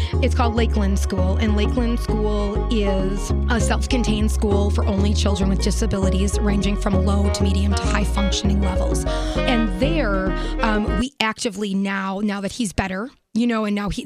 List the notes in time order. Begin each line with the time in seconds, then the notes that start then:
Already playing: F#4 A#4 D#5 C#6
0.13 D#2 D#3 A#3 C#4 F#4 G#4
0.44 G#4
0.57 C#2 D#3 A#3 C#4 F#4
0.74 A#4
1.17 D#2 D#3 A#3 C#4 F#4 C#5
1.48 C#2 G#4
1.64 D#3 A#3 C#4 F#4
1.78 G#1
2.08 G#1 D#3 G#3 C#4 F#4 G#4
2.39 A#4
2.55 G#1 D#3 G#3 C#4 F#4 G#4
2.86 G#4
2.99 D#1 D#3 G#3 C#4 F#4
3.17 A#4
3.29 C#2 C#3 G#3 C4 F4
3.60 C2 C#3 G#3 C4 F4 C5
3.90 G#1 G#4
4.07 C#3 G#3 C4 F4
4.21 C2
4.51 D#2 D#3 A#3 C#4 F#4 G#4 D#5 C#6
4.82 A#4
4.98 D#2 D#3 A#3 C#4 F#4 G#4
5.29 G#4
5.42 A#1 D#3 A#3 C#4 F#4
5.59 A#4
6.02 C#2 D#3 A#3 C#4 F#4 C#5
6.33 A#1 G#4
6.49 D#3 A#3 C#4 F#4
6.63 F#1
6.93 D#2 D#3 A#3 C#4 D#4 F#4 C#5 F#5
7.24 G#3 A#4
7.40 D#2 D#3 A#3 C#4 F#4 G#4
7.71 A#3 F#4
7.84 A#1 D#3 G#3 A#3 C#4 F#4
8.02 A#4
8.16 C#4
8.32 G#4
8.44 C#2 D#3 A#3 C#4 F#4
8.62 C#4 A#4
8.75 A#1 C#5
8.91 D#3 A#3 C#4 F#4
9.06 F#1 A#3 D#5
9.23 D#5
9.35 F1 D#3 G#3 C4 D#4 F4 G#4 C5 F5
9.67 A#4
9.82 F1 D#3 G#3 C4 F4 G#4
10.14 F4
10.26 D#1 D#3 G#3 C4 D#4 F4
10.44 A#4
10.58 C4
10.74 G#4
10.87 G#1 D#3 G#3 C4 D#4 F4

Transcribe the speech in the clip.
It's called Lakeland School, and Lakeland School is a self contained school for only children with disabilities, ranging from low to medium to high functioning levels. And there, um, we actively now, now that he's better, you know, and now he,